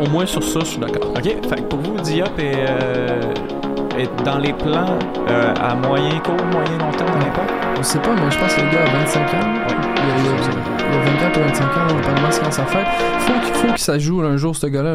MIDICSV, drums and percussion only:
0, 0, Header, 1, 2, 480
1, 0, Start_track
1, 0, Key_signature, -6, "minor"
1, 0, Tempo, 550459
1, 1490, Time_signature, 4, 2, 24, 8
1, 12000, End_track
2, 0, Start_track
2, 0, Title_t, "Drums"
2, 48, Note_on_c, 9, 42, 97
2, 48, Note_on_c, 9, 47, 52
2, 50, Note_on_c, 9, 36, 91
2, 135, Note_off_c, 9, 42, 0
2, 135, Note_off_c, 9, 47, 0
2, 137, Note_off_c, 9, 36, 0
2, 169, Note_on_c, 9, 42, 41
2, 256, Note_off_c, 9, 42, 0
2, 289, Note_on_c, 9, 42, 66
2, 376, Note_off_c, 9, 42, 0
2, 410, Note_on_c, 9, 42, 41
2, 497, Note_off_c, 9, 42, 0
2, 529, Note_on_c, 9, 42, 94
2, 529, Note_on_c, 9, 47, 53
2, 530, Note_on_c, 9, 36, 94
2, 616, Note_off_c, 9, 42, 0
2, 616, Note_off_c, 9, 47, 0
2, 617, Note_off_c, 9, 36, 0
2, 649, Note_on_c, 9, 42, 41
2, 736, Note_off_c, 9, 42, 0
2, 769, Note_on_c, 9, 42, 36
2, 856, Note_off_c, 9, 42, 0
2, 890, Note_on_c, 9, 42, 40
2, 977, Note_off_c, 9, 42, 0
2, 1010, Note_on_c, 9, 36, 98
2, 1010, Note_on_c, 9, 42, 96
2, 1010, Note_on_c, 9, 47, 54
2, 1097, Note_off_c, 9, 36, 0
2, 1097, Note_off_c, 9, 42, 0
2, 1097, Note_off_c, 9, 47, 0
2, 1130, Note_on_c, 9, 42, 40
2, 1217, Note_off_c, 9, 42, 0
2, 1251, Note_on_c, 9, 42, 67
2, 1338, Note_off_c, 9, 42, 0
2, 1370, Note_on_c, 9, 42, 41
2, 1457, Note_off_c, 9, 42, 0
2, 1490, Note_on_c, 9, 36, 91
2, 1490, Note_on_c, 9, 42, 98
2, 1490, Note_on_c, 9, 47, 60
2, 1577, Note_off_c, 9, 36, 0
2, 1577, Note_off_c, 9, 42, 0
2, 1577, Note_off_c, 9, 47, 0
2, 1610, Note_on_c, 9, 42, 42
2, 1697, Note_off_c, 9, 42, 0
2, 1729, Note_on_c, 9, 42, 70
2, 1816, Note_off_c, 9, 42, 0
2, 1848, Note_on_c, 9, 42, 41
2, 1936, Note_off_c, 9, 42, 0
2, 1968, Note_on_c, 9, 42, 98
2, 1968, Note_on_c, 9, 47, 64
2, 1969, Note_on_c, 9, 36, 97
2, 2055, Note_off_c, 9, 42, 0
2, 2055, Note_off_c, 9, 47, 0
2, 2056, Note_off_c, 9, 36, 0
2, 2088, Note_on_c, 9, 42, 42
2, 2175, Note_off_c, 9, 42, 0
2, 2208, Note_on_c, 9, 42, 68
2, 2295, Note_off_c, 9, 42, 0
2, 2328, Note_on_c, 9, 42, 41
2, 2415, Note_off_c, 9, 42, 0
2, 2448, Note_on_c, 9, 42, 93
2, 2448, Note_on_c, 9, 47, 66
2, 2449, Note_on_c, 9, 36, 97
2, 2535, Note_off_c, 9, 42, 0
2, 2535, Note_off_c, 9, 47, 0
2, 2536, Note_off_c, 9, 36, 0
2, 2568, Note_on_c, 9, 42, 40
2, 2655, Note_off_c, 9, 42, 0
2, 2687, Note_on_c, 9, 42, 38
2, 2774, Note_off_c, 9, 42, 0
2, 2809, Note_on_c, 9, 42, 40
2, 2896, Note_off_c, 9, 42, 0
2, 2928, Note_on_c, 9, 42, 94
2, 2928, Note_on_c, 9, 47, 70
2, 2929, Note_on_c, 9, 36, 102
2, 3015, Note_off_c, 9, 42, 0
2, 3015, Note_off_c, 9, 47, 0
2, 3016, Note_off_c, 9, 36, 0
2, 3047, Note_on_c, 9, 42, 42
2, 3134, Note_off_c, 9, 42, 0
2, 3166, Note_on_c, 9, 42, 68
2, 3254, Note_off_c, 9, 42, 0
2, 3288, Note_on_c, 9, 42, 41
2, 3375, Note_off_c, 9, 42, 0
2, 3407, Note_on_c, 9, 42, 96
2, 3407, Note_on_c, 9, 47, 76
2, 3409, Note_on_c, 9, 36, 96
2, 3494, Note_off_c, 9, 42, 0
2, 3494, Note_off_c, 9, 47, 0
2, 3496, Note_off_c, 9, 36, 0
2, 3528, Note_on_c, 9, 42, 42
2, 3616, Note_off_c, 9, 42, 0
2, 3648, Note_on_c, 9, 42, 68
2, 3648, Note_on_c, 9, 47, 77
2, 3735, Note_off_c, 9, 42, 0
2, 3735, Note_off_c, 9, 47, 0
2, 3768, Note_on_c, 9, 42, 39
2, 3855, Note_off_c, 9, 42, 0
2, 3887, Note_on_c, 9, 42, 99
2, 3887, Note_on_c, 9, 47, 80
2, 3889, Note_on_c, 9, 36, 97
2, 3974, Note_off_c, 9, 42, 0
2, 3974, Note_off_c, 9, 47, 0
2, 3976, Note_off_c, 9, 36, 0
2, 4008, Note_on_c, 9, 42, 41
2, 4095, Note_off_c, 9, 42, 0
2, 4128, Note_on_c, 9, 42, 66
2, 4128, Note_on_c, 9, 47, 77
2, 4215, Note_off_c, 9, 42, 0
2, 4215, Note_off_c, 9, 47, 0
2, 4248, Note_on_c, 9, 42, 41
2, 4335, Note_off_c, 9, 42, 0
2, 4367, Note_on_c, 9, 42, 96
2, 4367, Note_on_c, 9, 47, 80
2, 4369, Note_on_c, 9, 36, 99
2, 4454, Note_off_c, 9, 42, 0
2, 4454, Note_off_c, 9, 47, 0
2, 4456, Note_off_c, 9, 36, 0
2, 4488, Note_on_c, 9, 42, 40
2, 4575, Note_off_c, 9, 42, 0
2, 4609, Note_on_c, 9, 42, 36
2, 4609, Note_on_c, 9, 47, 85
2, 4696, Note_off_c, 9, 42, 0
2, 4696, Note_off_c, 9, 47, 0
2, 4728, Note_on_c, 9, 42, 41
2, 4815, Note_off_c, 9, 42, 0
2, 4848, Note_on_c, 9, 42, 94
2, 4848, Note_on_c, 9, 47, 86
2, 4850, Note_on_c, 9, 36, 101
2, 4935, Note_off_c, 9, 42, 0
2, 4935, Note_off_c, 9, 47, 0
2, 4937, Note_off_c, 9, 36, 0
2, 4968, Note_on_c, 9, 42, 41
2, 5055, Note_off_c, 9, 42, 0
2, 5088, Note_on_c, 9, 42, 65
2, 5088, Note_on_c, 9, 47, 84
2, 5175, Note_off_c, 9, 42, 0
2, 5175, Note_off_c, 9, 47, 0
2, 5206, Note_on_c, 9, 42, 39
2, 5293, Note_off_c, 9, 42, 0
2, 5326, Note_on_c, 9, 42, 93
2, 5326, Note_on_c, 9, 47, 94
2, 5330, Note_on_c, 9, 36, 93
2, 5414, Note_off_c, 9, 42, 0
2, 5414, Note_off_c, 9, 47, 0
2, 5418, Note_off_c, 9, 36, 0
2, 5447, Note_on_c, 9, 42, 41
2, 5447, Note_on_c, 9, 47, 85
2, 5535, Note_off_c, 9, 42, 0
2, 5535, Note_off_c, 9, 47, 0
2, 5569, Note_on_c, 9, 42, 66
2, 5569, Note_on_c, 9, 47, 97
2, 5656, Note_off_c, 9, 42, 0
2, 5656, Note_off_c, 9, 47, 0
2, 5688, Note_on_c, 9, 42, 39
2, 5688, Note_on_c, 9, 47, 83
2, 5775, Note_off_c, 9, 42, 0
2, 5775, Note_off_c, 9, 47, 0
2, 5809, Note_on_c, 9, 42, 93
2, 5809, Note_on_c, 9, 47, 99
2, 5810, Note_on_c, 9, 36, 98
2, 5896, Note_off_c, 9, 42, 0
2, 5896, Note_off_c, 9, 47, 0
2, 5898, Note_off_c, 9, 36, 0
2, 5929, Note_on_c, 9, 42, 39
2, 5929, Note_on_c, 9, 47, 87
2, 6017, Note_off_c, 9, 42, 0
2, 6017, Note_off_c, 9, 47, 0
2, 6049, Note_on_c, 9, 42, 64
2, 6049, Note_on_c, 9, 47, 99
2, 6136, Note_off_c, 9, 42, 0
2, 6136, Note_off_c, 9, 47, 0
2, 6168, Note_on_c, 9, 42, 40
2, 6168, Note_on_c, 9, 47, 91
2, 6256, Note_off_c, 9, 42, 0
2, 6256, Note_off_c, 9, 47, 0
2, 6288, Note_on_c, 9, 42, 91
2, 6288, Note_on_c, 9, 47, 102
2, 6290, Note_on_c, 9, 36, 97
2, 6375, Note_off_c, 9, 42, 0
2, 6375, Note_off_c, 9, 47, 0
2, 6378, Note_off_c, 9, 36, 0
2, 6408, Note_on_c, 9, 42, 39
2, 6408, Note_on_c, 9, 47, 92
2, 6495, Note_off_c, 9, 42, 0
2, 6495, Note_off_c, 9, 47, 0
2, 6527, Note_on_c, 9, 42, 36
2, 6527, Note_on_c, 9, 47, 103
2, 6614, Note_off_c, 9, 42, 0
2, 6614, Note_off_c, 9, 47, 0
2, 6647, Note_on_c, 9, 42, 39
2, 6647, Note_on_c, 9, 47, 92
2, 6735, Note_off_c, 9, 42, 0
2, 6735, Note_off_c, 9, 47, 0
2, 6767, Note_on_c, 9, 42, 90
2, 6767, Note_on_c, 9, 47, 108
2, 6771, Note_on_c, 9, 36, 101
2, 6854, Note_off_c, 9, 42, 0
2, 6854, Note_off_c, 9, 47, 0
2, 6858, Note_off_c, 9, 36, 0
2, 6888, Note_on_c, 9, 42, 39
2, 6888, Note_on_c, 9, 47, 93
2, 6975, Note_off_c, 9, 42, 0
2, 6975, Note_off_c, 9, 47, 0
2, 7009, Note_on_c, 9, 42, 64
2, 7009, Note_on_c, 9, 47, 110
2, 7096, Note_off_c, 9, 42, 0
2, 7096, Note_off_c, 9, 47, 0
2, 7128, Note_on_c, 9, 42, 39
2, 7128, Note_on_c, 9, 47, 95
2, 7215, Note_off_c, 9, 42, 0
2, 7215, Note_off_c, 9, 47, 0
2, 7249, Note_on_c, 9, 42, 57
2, 7249, Note_on_c, 9, 49, 105
2, 7249, Note_on_c, 9, 82, 43
2, 7251, Note_on_c, 9, 36, 116
2, 7336, Note_off_c, 9, 42, 0
2, 7336, Note_off_c, 9, 49, 0
2, 7336, Note_off_c, 9, 82, 0
2, 7338, Note_off_c, 9, 36, 0
2, 7368, Note_on_c, 9, 42, 29
2, 7455, Note_off_c, 9, 42, 0
2, 7488, Note_on_c, 9, 42, 99
2, 7488, Note_on_c, 9, 82, 72
2, 7575, Note_off_c, 9, 42, 0
2, 7575, Note_off_c, 9, 82, 0
2, 7608, Note_on_c, 9, 42, 55
2, 7608, Note_on_c, 9, 82, 31
2, 7695, Note_off_c, 9, 42, 0
2, 7695, Note_off_c, 9, 82, 0
2, 7729, Note_on_c, 9, 38, 124
2, 7729, Note_on_c, 9, 42, 58
2, 7729, Note_on_c, 9, 82, 42
2, 7816, Note_off_c, 9, 38, 0
2, 7816, Note_off_c, 9, 42, 0
2, 7816, Note_off_c, 9, 82, 0
2, 7850, Note_on_c, 9, 42, 28
2, 7850, Note_on_c, 9, 82, 30
2, 7937, Note_off_c, 9, 42, 0
2, 7937, Note_off_c, 9, 82, 0
2, 7969, Note_on_c, 9, 42, 97
2, 7969, Note_on_c, 9, 82, 73
2, 8056, Note_off_c, 9, 42, 0
2, 8056, Note_off_c, 9, 82, 0
2, 8090, Note_on_c, 9, 42, 56
2, 8090, Note_on_c, 9, 82, 32
2, 8177, Note_off_c, 9, 42, 0
2, 8177, Note_off_c, 9, 82, 0
2, 8211, Note_on_c, 9, 42, 55
2, 8211, Note_on_c, 9, 82, 41
2, 8212, Note_on_c, 9, 36, 122
2, 8298, Note_off_c, 9, 42, 0
2, 8298, Note_off_c, 9, 82, 0
2, 8299, Note_off_c, 9, 36, 0
2, 8331, Note_on_c, 9, 42, 28
2, 8418, Note_off_c, 9, 42, 0
2, 8450, Note_on_c, 9, 42, 96
2, 8450, Note_on_c, 9, 82, 72
2, 8537, Note_off_c, 9, 42, 0
2, 8537, Note_off_c, 9, 82, 0
2, 8570, Note_on_c, 9, 42, 56
2, 8570, Note_on_c, 9, 82, 31
2, 8657, Note_off_c, 9, 42, 0
2, 8657, Note_off_c, 9, 82, 0
2, 8690, Note_on_c, 9, 38, 117
2, 8690, Note_on_c, 9, 42, 57
2, 8690, Note_on_c, 9, 82, 41
2, 8777, Note_off_c, 9, 38, 0
2, 8777, Note_off_c, 9, 42, 0
2, 8777, Note_off_c, 9, 82, 0
2, 8811, Note_on_c, 9, 42, 29
2, 8811, Note_on_c, 9, 82, 29
2, 8898, Note_off_c, 9, 42, 0
2, 8898, Note_off_c, 9, 82, 0
2, 8932, Note_on_c, 9, 42, 93
2, 8932, Note_on_c, 9, 82, 71
2, 9019, Note_off_c, 9, 42, 0
2, 9019, Note_off_c, 9, 82, 0
2, 9051, Note_on_c, 9, 42, 55
2, 9051, Note_on_c, 9, 82, 30
2, 9139, Note_off_c, 9, 42, 0
2, 9139, Note_off_c, 9, 82, 0
2, 9172, Note_on_c, 9, 36, 121
2, 9172, Note_on_c, 9, 42, 57
2, 9172, Note_on_c, 9, 82, 41
2, 9259, Note_off_c, 9, 36, 0
2, 9259, Note_off_c, 9, 42, 0
2, 9259, Note_off_c, 9, 82, 0
2, 9291, Note_on_c, 9, 42, 29
2, 9378, Note_off_c, 9, 42, 0
2, 9411, Note_on_c, 9, 42, 99
2, 9411, Note_on_c, 9, 82, 69
2, 9498, Note_off_c, 9, 42, 0
2, 9498, Note_off_c, 9, 82, 0
2, 9531, Note_on_c, 9, 42, 56
2, 9531, Note_on_c, 9, 82, 31
2, 9618, Note_off_c, 9, 42, 0
2, 9618, Note_off_c, 9, 82, 0
2, 9651, Note_on_c, 9, 38, 127
2, 9651, Note_on_c, 9, 42, 56
2, 9651, Note_on_c, 9, 82, 41
2, 9738, Note_off_c, 9, 38, 0
2, 9738, Note_off_c, 9, 42, 0
2, 9738, Note_off_c, 9, 82, 0
2, 9770, Note_on_c, 9, 42, 28
2, 9770, Note_on_c, 9, 82, 30
2, 9857, Note_off_c, 9, 42, 0
2, 9857, Note_off_c, 9, 82, 0
2, 9891, Note_on_c, 9, 42, 98
2, 9891, Note_on_c, 9, 82, 72
2, 9978, Note_off_c, 9, 42, 0
2, 9978, Note_off_c, 9, 82, 0
2, 10012, Note_on_c, 9, 42, 58
2, 10012, Note_on_c, 9, 82, 31
2, 10099, Note_off_c, 9, 42, 0
2, 10099, Note_off_c, 9, 82, 0
2, 10132, Note_on_c, 9, 36, 124
2, 10132, Note_on_c, 9, 38, 39
2, 10132, Note_on_c, 9, 42, 54
2, 10132, Note_on_c, 9, 82, 40
2, 10219, Note_off_c, 9, 36, 0
2, 10219, Note_off_c, 9, 38, 0
2, 10219, Note_off_c, 9, 42, 0
2, 10219, Note_off_c, 9, 82, 0
2, 10250, Note_on_c, 9, 42, 29
2, 10337, Note_off_c, 9, 42, 0
2, 10370, Note_on_c, 9, 42, 96
2, 10370, Note_on_c, 9, 82, 69
2, 10458, Note_off_c, 9, 42, 0
2, 10458, Note_off_c, 9, 82, 0
2, 10492, Note_on_c, 9, 42, 55
2, 10492, Note_on_c, 9, 82, 31
2, 10579, Note_off_c, 9, 42, 0
2, 10579, Note_off_c, 9, 82, 0
2, 10612, Note_on_c, 9, 38, 127
2, 10612, Note_on_c, 9, 42, 56
2, 10612, Note_on_c, 9, 82, 41
2, 10699, Note_off_c, 9, 38, 0
2, 10699, Note_off_c, 9, 42, 0
2, 10699, Note_off_c, 9, 82, 0
2, 10732, Note_on_c, 9, 42, 28
2, 10732, Note_on_c, 9, 82, 28
2, 10819, Note_off_c, 9, 42, 0
2, 10819, Note_off_c, 9, 82, 0
2, 10852, Note_on_c, 9, 42, 100
2, 10852, Note_on_c, 9, 82, 70
2, 10939, Note_off_c, 9, 42, 0
2, 10939, Note_off_c, 9, 82, 0
2, 10972, Note_on_c, 9, 42, 56
2, 10972, Note_on_c, 9, 82, 30
2, 11059, Note_off_c, 9, 42, 0
2, 11059, Note_off_c, 9, 82, 0
2, 11092, Note_on_c, 9, 36, 124
2, 11092, Note_on_c, 9, 42, 57
2, 11092, Note_on_c, 9, 82, 41
2, 11179, Note_off_c, 9, 36, 0
2, 11179, Note_off_c, 9, 42, 0
2, 11179, Note_off_c, 9, 82, 0
2, 11212, Note_on_c, 9, 42, 29
2, 11299, Note_off_c, 9, 42, 0
2, 11333, Note_on_c, 9, 42, 96
2, 11333, Note_on_c, 9, 82, 71
2, 11420, Note_off_c, 9, 42, 0
2, 11420, Note_off_c, 9, 82, 0
2, 11453, Note_on_c, 9, 42, 55
2, 11453, Note_on_c, 9, 82, 29
2, 11541, Note_off_c, 9, 42, 0
2, 11541, Note_off_c, 9, 82, 0
2, 11573, Note_on_c, 9, 38, 127
2, 11573, Note_on_c, 9, 42, 55
2, 11573, Note_on_c, 9, 82, 39
2, 11661, Note_off_c, 9, 38, 0
2, 11661, Note_off_c, 9, 42, 0
2, 11661, Note_off_c, 9, 82, 0
2, 11694, Note_on_c, 9, 42, 28
2, 11694, Note_on_c, 9, 82, 29
2, 11781, Note_off_c, 9, 42, 0
2, 11781, Note_off_c, 9, 82, 0
2, 11814, Note_on_c, 9, 42, 94
2, 11814, Note_on_c, 9, 82, 68
2, 11901, Note_off_c, 9, 42, 0
2, 11901, Note_off_c, 9, 82, 0
2, 11934, Note_on_c, 9, 42, 56
2, 11934, Note_on_c, 9, 82, 31
2, 12000, Note_off_c, 9, 42, 0
2, 12000, Note_off_c, 9, 82, 0
2, 12000, End_track
0, 0, End_of_file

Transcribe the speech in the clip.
Au moins sur ça, je suis d'accord. OK. Fait que pour vous, Diop est, euh, est dans les plans euh, à moyen, court, moyen, long terme de l'impact? on sait pas, mais je pense que le gars a 25 ans. Là. Ouais, il, a, il, a, ça, ouais. il a 24 ou 25 ans, là, dépendamment de quand ça fête. Faut qu'il faut qu'il ça joue un jour, ce gars-là.